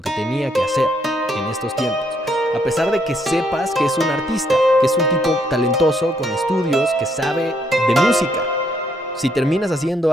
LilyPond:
\new Staff \with { instrumentName = "Cuban tres" } { \time 4/4 \key c \phrygian \tempo 4 = 121 ees'4 c''4 ees'8 g'4 ees''8~ | ees''8 bes'4 e''4 g'4 c''8 | ees'4 c''4 ees'8 g'4 ees''8~ | ees''8 bes'4 e''4 g'4 c''8 |
<f' c'' ees''>8 r2. r8 | }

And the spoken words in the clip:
que tenía que hacer en estos tiempos. A pesar de que sepas que es un artista, que es un tipo talentoso, con estudios, que sabe de música. Si terminas haciendo